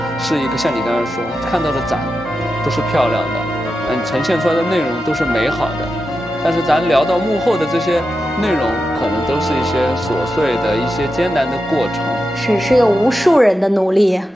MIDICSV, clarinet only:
0, 0, Header, 1, 2, 480
1, 0, Start_track
1, 0, Key_signature, -5, "minor"
1, 0, Tempo, 938967
1, 1153, Time_signature, 4, 2, 24, 8
1, 2113, Tempo, 956938
1, 4033, Tempo, 990099
1, 4513, Tempo, 1092896
1, 6456, End_track
2, 0, Start_track
2, 0, Title_t, "Clarinet"
2, 0, Program_c, 0, 71
2, 0, Note_on_c, 0, 70, 77
2, 197, Note_on_c, 0, 72, 76
2, 204, Note_off_c, 0, 70, 0
2, 669, Note_off_c, 0, 72, 0
2, 672, Note_on_c, 0, 74, 81
2, 1152, Note_on_c, 0, 72, 87
2, 1160, Note_off_c, 0, 74, 0
2, 1866, Note_on_c, 0, 73, 74
2, 1874, Note_off_c, 0, 72, 0
2, 2111, Note_on_c, 0, 75, 85
2, 2119, Note_off_c, 0, 73, 0
2, 2353, Note_on_c, 0, 72, 75
2, 2360, Note_off_c, 0, 75, 0
2, 2523, Note_off_c, 0, 72, 0
2, 2595, Note_on_c, 0, 77, 79
2, 2833, Note_off_c, 0, 77, 0
2, 3083, Note_on_c, 0, 65, 83
2, 3567, Note_on_c, 0, 61, 66
2, 3575, Note_off_c, 0, 65, 0
2, 3795, Note_on_c, 0, 73, 75
2, 3803, Note_off_c, 0, 61, 0
2, 4035, Note_on_c, 0, 72, 74
2, 4042, Note_off_c, 0, 73, 0
2, 4268, Note_on_c, 0, 70, 73
2, 4276, Note_off_c, 0, 72, 0
2, 4518, Note_on_c, 0, 69, 81
2, 4524, Note_off_c, 0, 70, 0
2, 4992, Note_off_c, 0, 69, 0
2, 4995, Note_on_c, 0, 69, 82
2, 5480, Note_on_c, 0, 70, 59
2, 5487, Note_off_c, 0, 69, 0
2, 6434, Note_off_c, 0, 70, 0
2, 6456, End_track
0, 0, End_of_file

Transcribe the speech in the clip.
是一个像你刚才说看到的展，都是漂亮的，嗯，呈现出来的内容都是美好的。但是咱聊到幕后的这些内容，可能都是一些琐碎的一些艰难的过程。是，是有无数人的努力。